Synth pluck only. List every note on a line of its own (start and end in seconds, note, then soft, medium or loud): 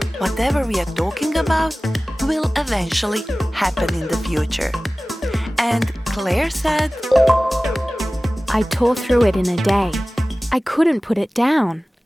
0.26 0.29 A3 loud
0.50 0.55 A3 medium
0.87 0.91 E3 medium
1.23 1.27 E4 medium
1.47 1.50 A3 loud
1.84 1.88 A3 loud
2.19 2.22 A3 loud
2.43 2.48 A3 medium
2.80 2.85 E3 medium
3.16 3.21 E4 medium
3.40 3.43 A3 loud
3.77 3.81 A3 loud
4.13 4.16 A3 loud
4.37 4.42 A3 medium
4.74 4.78 E3 medium
5.10 5.14 E4 medium
5.34 5.37 A3 loud
5.71 5.73 A3 loud
6.06 6.11 G3 medium
6.19 6.22 C4 medium
6.31 6.35 A3 medium
6.67 6.72 E3 medium
7.03 7.06 B3 loud
7.27 7.30 A3 loud
7.64 7.69 A3 loud
8.00 8.03 A3 loud
8.24 8.29 A3 medium
8.61 8.65 E3 medium
8.97 9.00 B3 loud
9.21 9.24 A3 loud
9.58 9.62 A3 loud
9.93 9.96 A3 loud
10.18 10.22 A3 medium